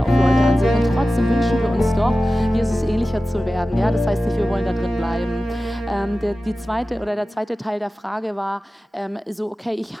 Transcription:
0.06 fingered electric bass A#1, steel-string acoustic guitar A#2 F4, cello C4
0.36 steel-string acoustic guitar D4
0.62 cello A#3, steel-string acoustic guitar A#3
0.91 steel-string acoustic guitar F3, cello A#3
1.19 steel-string acoustic guitar F4
1.49 steel-string acoustic guitar A#3
1.79 fingered electric bass F1, steel-string acoustic guitar F2 A4, cello A3
2.10 steel-string acoustic guitar C4
2.40 steel-string acoustic guitar A3
2.71 steel-string acoustic guitar F3
3.03 steel-string acoustic guitar A4
3.37 steel-string acoustic guitar A3
3.72 fingered electric bass A#1, steel-string acoustic guitar A#2, cello A#3
3.77 steel-string acoustic guitar F3
3.82 steel-string acoustic guitar A#3
3.86 steel-string acoustic guitar D4
3.92 steel-string acoustic guitar F4

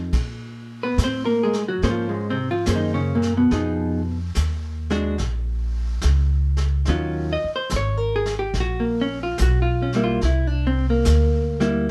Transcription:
Already playing: hollow-body jazz guitar F3 C4 D#4 A4
0.13 upright bass A#2, brush sweep, kick, snare, ride
0.83 hollow-body jazz guitar B3 B4
0.98 upright bass A2, snare, hi-hat pedal
1.04 hollow-body jazz guitar C4 C5
1.25 hollow-body jazz guitar A#3 A#4
1.43 hollow-body jazz guitar G#3 G#4
1.53 snare
1.68 hollow-body jazz guitar F#3 F#4
1.82 upright bass G#2, hollow-body jazz guitar A#3 C#4 G#4 C5, brush sweep, snare
1.90 hollow-body jazz guitar F3 F4
2.09 hollow-body jazz guitar G#2 G#3
2.30 hollow-body jazz guitar C3 C4
2.51 hollow-body jazz guitar F3 F4
2.66 upright bass F#2, hollow-body jazz guitar A#3 C#4 G#4 C5, snare, hi-hat pedal
2.75 hollow-body jazz guitar D#3 D#4
2.94 hollow-body jazz guitar C#3 C#4
3.15 hollow-body jazz guitar A#2 A#3
3.22 snare
3.37 hollow-body jazz guitar B2 B3
3.51 upright bass F2, hollow-body jazz guitar F3 B3 D#4 G#4, brush sweep, snare
4.35 upright bass D#2, snare, hi-hat pedal
4.90 hollow-body jazz guitar G#3 D4 F#4, snare
5.18 upright bass A#1, brush sweep, snare
6.01 upright bass C#2, snare, hi-hat pedal
6.57 snare
6.85 upright bass D#2, hollow-body jazz guitar D#3 F#3 C#4, brush sweep, snare
6.90 hollow-body jazz guitar F4
7.33 hollow-body jazz guitar D#5
7.44 muted upright bass stroke
7.56 hollow-body jazz guitar C5
7.70 upright bass G#1, snare, hi-hat pedal
7.76 hollow-body jazz guitar C#5
7.98 hollow-body jazz guitar A#4
8.16 hollow-body jazz guitar G#4
8.26 snare
8.39 hollow-body jazz guitar G4
8.54 upright bass A#1, brush sweep, snare
8.60 hollow-body jazz guitar F#4
8.80 hollow-body jazz guitar A#3
9.01 hollow-body jazz guitar C#4
9.23 hollow-body jazz guitar F4
9.38 upright bass B1, snare, hi-hat pedal
9.42 hollow-body jazz guitar F#4
9.62 hollow-body jazz guitar F4
9.82 hollow-body jazz guitar C#4
9.92 hollow-body jazz guitar G3 A#3 E4, snare
10.04 hollow-body jazz guitar F4
10.21 upright bass C2, hollow-body jazz guitar E4, brush sweep, snare
10.47 hollow-body jazz guitar D4
10.67 hollow-body jazz guitar C4
10.90 hollow-body jazz guitar A#3
11.05 upright bass D2, snare, hi-hat pedal
11.60 hollow-body jazz guitar G3 A#3 E4, snare

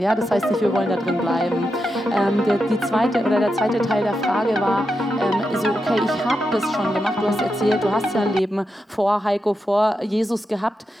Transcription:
0.10 string section C#3 A#3 C4 F4, synth pluck F5
0.21 acid bass A#3, synth pluck A#4
0.32 acid bass A#3, synth pluck A#4
0.43 acid bass C4, synth pluck D#5
0.54 synth pluck A#4
0.65 acid bass C4, synth pluck A#4
0.76 acid bass C4, synth pluck F5
0.86 acid bass C#4, synth pluck A#4
0.97 synth pluck A#4
1.08 acid bass C#4, synth pluck F5
1.19 acid bass A#3, synth pluck A#4
1.30 acid bass C4, synth pluck A#4
1.41 synth pluck F5
1.52 acid bass C4, synth pluck A#4
1.62 acid bass C4, synth pluck A#4
1.73 acid bass F4, synth pluck A#4
1.84 synth pluck F5
1.95 acid bass A#3, synth pluck A#4
2.06 acid bass A#3, synth pluck A#4
2.17 acid bass C4, synth pluck D#5
2.28 synth pluck A#4
2.39 acid bass C4, synth pluck A#4
2.50 acid bass C4, synth pluck F5
2.60 acid bass C#4, synth pluck A#4
2.71 synth pluck A#4
2.82 acid bass C#4, synth pluck F5
2.93 acid bass A#3, synth pluck A#4
3.04 acid bass C4, synth pluck A#4
3.14 synth pluck F5
3.25 acid bass C4, synth pluck A#4
3.36 acid bass C4, synth pluck A#4
3.47 acid bass F4, synth pluck A#4
3.58 string section A#3 D#4 F#4, synth pluck F#5
3.69 acid bass A#3, synth pluck A#4
3.80 acid bass A#3, synth pluck A#4
3.91 acid bass C#4, synth pluck F5
4.02 synth pluck A#4
4.12 acid bass C#4, synth pluck A#4
4.23 acid bass C4, synth pluck F#5
4.34 acid bass D#4, synth pluck A#4
4.45 synth pluck A#4
4.56 acid bass D#4, synth pluck F#5
4.67 acid bass A#3, synth pluck A#4
4.78 acid bass C#4, synth pluck A#4
4.89 synth pluck F#5
4.99 acid bass C#4, synth pluck A#4
5.10 acid bass C4, synth pluck A#4
5.21 acid bass F#4, synth pluck A#4
5.32 synth pluck A#5
5.43 acid bass A#3, synth pluck D#5
5.54 acid bass A#3, synth pluck D#5
5.65 acid bass C#4, synth pluck G#5
5.76 synth pluck D#5
5.86 acid bass C#4, synth pluck D#5
5.97 acid bass C4, synth pluck A#5
6.08 acid bass D#4, synth pluck D#5
6.19 synth pluck D#5
6.30 acid bass D#4, synth pluck C6
6.41 acid bass D#4, synth pluck D#5
6.52 acid bass A#3, synth pluck D#5
6.63 acid bass D#4, synth pluck D#6
6.73 acid bass C#4, synth pluck D#5
6.84 acid bass A#3, synth pluck D#5
6.95 acid bass D#4, synth pluck D#5
7.06 string section C3 G#3, synth pluck F#5
7.17 acid bass G#3, synth pluck G#4
7.28 acid bass G#3, synth pluck G#4
7.39 acid bass C4, synth pluck F5
7.50 synth pluck G#4
7.60 acid bass C4, synth pluck G#4
7.71 acid bass C4, synth pluck F#5
7.82 acid bass D#4, synth pluck G#4
7.93 synth pluck G#4
8.04 acid bass D#4, synth pluck F#5
8.15 acid bass G#3, synth pluck G#4
8.26 acid bass C4, synth pluck G#4

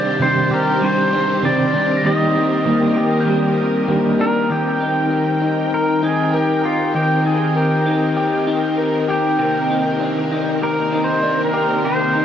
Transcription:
Already playing: clean electric guitar C3 G3 C4 D4 G4, string machine D#3 C4 G4 C5, pedal steel guitar D5, glockenspiel G6
0.19 clean electric guitar C3 D#3 G3 C4 D4 G4, pedal steel guitar C5
0.49 clean electric guitar C4 D4 G4
0.54 clean electric guitar G3, pedal steel guitar A#4
0.80 clean electric guitar G3 C4 D4
0.84 clean electric guitar G4, pedal steel guitar C5
1.11 clean electric guitar C4 D4 G4
1.16 clean electric guitar G3
1.42 clean electric guitar C3 D#3 G3 C4 D4 G4, pedal steel guitar D5
1.72 clean electric guitar C4 D4 G4
1.77 clean electric guitar G3
1.97 glockenspiel A#6
2.03 clean electric guitar D#3 G3 A#3 G4, string machine D#3 A#4, pedal steel guitar D#5
2.34 clean electric guitar D4 G4
2.39 clean electric guitar A#3
2.65 clean electric guitar D#3 G3 A#3 G4
2.95 clean electric guitar G4
3.00 clean electric guitar A#3
3.20 glockenspiel G6
3.25 clean electric guitar G3 A#3
3.30 clean electric guitar G4
3.56 clean electric guitar G4
3.61 clean electric guitar A#3
3.88 clean electric guitar D#3 G3 A#3 D4 G4
4.18 clean electric guitar D4 G4, pedal steel guitar A#4
4.23 clean electric guitar A#3
4.49 string machine D#3 C4 A#4 G5, clean electric guitar D#3 G4, pedal steel guitar G4
4.80 clean electric guitar D#4
5.11 clean electric guitar A#4
5.42 clean electric guitar D#4
5.74 pedal steel guitar A#4
6.02 clean electric guitar D#4, pedal steel guitar G#4
6.34 pedal steel guitar G4, clean electric guitar A#4
6.64 pedal steel guitar F4, clean electric guitar G4
6.94 clean electric guitar D#3, pedal steel guitar G4
7.25 clean electric guitar D#4, pedal steel guitar G#4
7.55 pedal steel guitar G4, clean electric guitar A#4
7.86 clean electric guitar D#4
8.17 clean electric guitar G4
8.47 clean electric guitar D#4
8.78 clean electric guitar A#4
9.08 clean electric guitar G4, pedal steel guitar G4
9.39 clean electric guitar C3 G4, string machine A#3
9.70 clean electric guitar D#4
10.01 clean electric guitar D4
10.31 clean electric guitar D#4
10.62 clean electric guitar G4, pedal steel guitar A#4
10.92 clean electric guitar D#4
11.04 pedal steel guitar C5
11.23 clean electric guitar D4
11.45 pedal steel guitar A#4
11.54 clean electric guitar G4
11.84 clean electric guitar C3 G4, pedal steel guitar C5
12.15 clean electric guitar D#4

